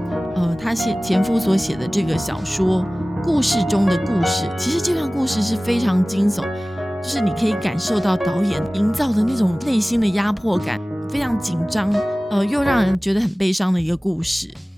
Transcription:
grand piano
Already playing: G#1 C#2 G#2 C#3 F3 C#5 F5
0.11 D#2 F#4 A#4 D#5
0.29 A#2
0.45 D#3
0.62 A#2
0.78 F#3 F5
0.95 A#2
1.12 D#2 A#4 D#5 F#5
1.29 A#2
1.45 D#3
1.62 A#2
1.79 F#3
1.97 A#2
2.14 C#2
2.31 G#2
2.48 C#3
2.65 G#2
2.82 F3
2.99 G#2
3.16 C#2
3.34 G#2
3.49 C#3 F5
3.67 G#2
3.84 F3 C#5
4.02 G#2
4.21 F#2 A#4 C#5 F#5
4.40 C#3
4.57 F#3
4.75 C#3
4.93 A#3
5.11 C#3
5.30 F#2
5.49 C#3
5.67 F#3
5.85 C#3
6.04 A#3
6.22 C#3
6.41 F#2 F#4 C#5
6.76 C#3 F#4 D#5
7.11 A#3
7.16 G#4 F5
7.47 C#4
7.51 F#4 C#5
7.87 F#4 D#5
8.20 F4 C#5
8.50 F#2
8.55 D#4 A#4
8.85 D#3
9.20 F#3
9.53 A#3
10.55 G#2
10.91 D#3
11.25 B3
11.60 D#4
11.94 F#4 D#5
12.66 C#2 F4 C#5

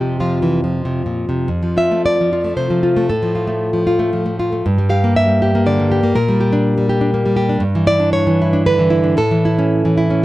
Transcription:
nylon-string guitar
Already playing: F2 F3 G4
0.00 C3
0.20 F3 F4
0.42 E3
0.64 F3
0.85 C3
1.06 A#2
1.29 C3
1.48 F2
1.63 F3
1.77 F4 E5
1.91 A3
2.06 D5
2.21 F3
2.33 F4
2.44 A3
2.57 C3 C5
2.70 F3
2.83 F4
2.96 A3
3.10 A2 A4
3.23 F3
3.35 F4
3.47 A3
3.73 F3
3.87 F4
3.99 A3
4.13 F3
4.26 A3
4.39 F4
4.52 A3
4.66 G2
4.78 G3
4.89 G4 F5
5.04 A#3
5.16 E5
5.28 G3
5.42 G4
5.55 A#3
5.66 D3 D5
5.80 G3
5.92 G4
6.03 A#3
6.15 A#2 A#4
6.28 G3
6.41 G4
6.53 D4
6.78 G3
6.89 G4
7.01 D4
7.14 A#3
7.26 G3
7.36 G4
7.49 D4
7.60 G2
7.75 E3
7.87 E4 D5
8.00 D4
8.13 C#5
8.27 E3
8.42 E4
8.53 D4
8.66 D3 B4
8.79 E3
8.90 E4
9.04 D4
9.17 A2 A4
9.31 E3
9.45 E4
9.59 C#4
9.85 E3
9.98 E4
10.10 C#4

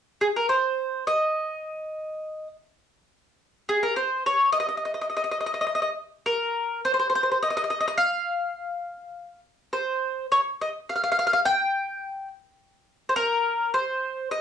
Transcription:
mandolin
0.21 G#4
0.36 A#4
0.49 C5
1.07 D#5
3.69 G#4
3.83 A#4
3.96 C5
4.26 C#5
4.53 D#5
4.60 D#5
4.69 D#5
4.77 D#5
4.85 D#5
4.94 D#5
5.02 D#5
5.10 D#5
5.17 D#5
5.24 D#5
5.31 D#5
5.41 D#5
5.46 D#5
5.54 D#5
5.61 D#5
5.75 D#5
5.82 D#5
6.26 A#4
6.85 C5
6.94 C5
6.99 C5
7.10 C5
7.15 C5
7.23 C5
7.32 C5
7.43 D#5
7.50 D#5
7.57 D#5
7.64 D#5
7.70 D#5
7.80 D#5
7.88 D#5
7.98 F5
9.73 C5
10.32 C#5
10.61 D#5
10.89 F5
10.96 F5
11.04 F5
11.12 F5
11.19 F5
11.27 F5
11.33 F5
11.45 G5
13.09 C5
13.16 A#4
13.74 C5
14.31 D#5

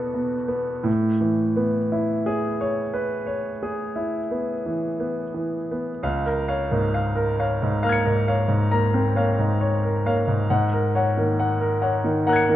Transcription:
grand piano
Already playing: E2 B2 B3 F#4 A4 B4 D5
0.14 B2
0.48 B3
0.84 A2
1.21 E3
1.56 B3
1.92 E4
2.26 G#4
2.61 C#5
2.94 B4
3.27 C#5
3.63 G#4
3.96 E4
4.31 B3
4.66 E3
5.00 B3
5.34 E3
5.71 B3
6.03 C#2 F5
6.26 A#4
6.48 C#5 F5
6.71 G#2 A#3
6.94 F5
7.16 A#4
7.39 C#5 F5
7.62 G#2
7.83 A#3 F5 A#5 F6
7.89 G#6 C#7
8.06 G#2 A#4
8.28 C#5 F5
8.48 G#2
8.71 A#3 A#5
8.94 C4 A#4
9.16 A#3 C#5 F5
9.39 G#2
9.61 C#5
9.84 A#4
10.05 A#3 C#5 F5
10.28 G#2
10.50 G#2 F#5
10.73 A#4
10.95 C#5 F#5
11.17 D#3 A#3
11.40 F#5
11.60 A#4
11.82 C#5 F#5
12.04 D#3
12.27 A#3 F#5 A#5 F#6
12.33 G#6 C#7
12.49 D#3 A#4

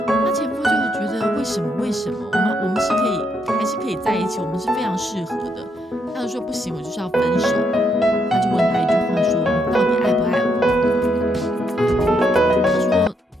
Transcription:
grand piano
0.08 A3 C#5 C#6
0.22 C#4
0.37 E4
0.51 C#4
0.65 A3 F#5 F#6
0.80 E4
0.94 C#4
1.08 E4
1.21 G#3 E5 E6
1.36 B3
1.50 G#4
1.64 B3
1.78 G#3
1.92 G#4
2.07 B3
2.21 G#4
2.33 A3 F#5 F#6
2.48 C#4
2.62 F#4
2.76 C#4 E5 E6
2.90 A3 D#5 D#6
3.05 F#4
3.19 C#4
3.34 F#4
3.48 A3 C#5 C#6
3.63 C#4
3.78 F#4
3.93 C#4
4.06 A3 A4 A5
4.22 F#4
4.37 C#4
4.52 F#4
4.68 B3 A4 A5
4.83 E4
5.00 E4
5.15 E4
5.30 B3 G#4 G#5
5.46 E4
5.61 E4
5.77 E4
5.92 B3
6.07 D#4
6.23 F#4
6.38 D#4
6.54 B3
6.70 F#4
6.85 D#4
7.00 F#4
7.14 E2 B4
7.34 G#3 B3 E4
7.44 C#5
7.55 G#3 B3 E4
7.73 G#3 B3 E4 D#5
7.93 G#3 B3 E4
8.02 E5
8.12 G#3 B3 E4
8.31 B2 F#5
8.51 G#3 B3 E4
8.59 E5
8.70 G#3 B3 E4
8.74 F#5
8.89 G#3 B3 E4 E5
9.09 G#3 B3 E4
9.17 D#5
9.27 G#3 B3 E4
9.46 D#2 C#5
9.66 A3 B3 F#4
9.75 B4
9.86 A3 B3 F#4
10.04 A3 B3 F#4 D#5
10.24 A3 B3 F#4
10.33 C#5
10.44 A3 B3 F#4
10.62 E2 B4
10.82 G#3 B3 E4
11.02 G#3 B3 E4
11.20 G#3 B3 E4
11.41 G#3 B3 E4
11.59 G#3 B3 E4
11.78 B2 G#4
11.98 F#3 B3 D#4
12.07 A4
12.18 F#3 B3 D#4 C#5
12.36 F#3 B3 D#4 B4
12.50 D#5
12.56 F#3 B3 D#4
12.64 C#5
12.73 F#3 B3 D#4
12.92 F#2 D#5

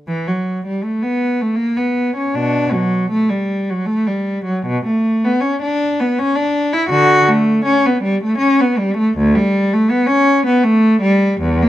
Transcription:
cello
0.07 E3
0.27 F#3
0.67 G3
0.83 A3
1.03 B3
1.42 A3
1.56 A#3
1.77 B3
2.16 C#4
2.35 B2 D4
2.73 F#3
3.11 A3
3.30 G3
3.70 F#3
3.86 A3
4.07 G3
4.45 F#3
4.66 B2
4.85 A3
5.25 B3
5.41 C#4
5.62 D4
6.00 B3
6.19 C#4
6.36 D4
6.73 E4
6.89 D3 F#4
7.28 A3
7.65 C#4
7.86 B3
8.03 G3
8.24 A3
8.38 C#4
8.61 B3
8.78 G3
8.97 A3
9.18 D2
9.35 G3
9.73 A3
9.90 B3
10.07 C#4
10.46 B3
10.63 A3
11.02 G3
11.41 E2
11.62 A#3

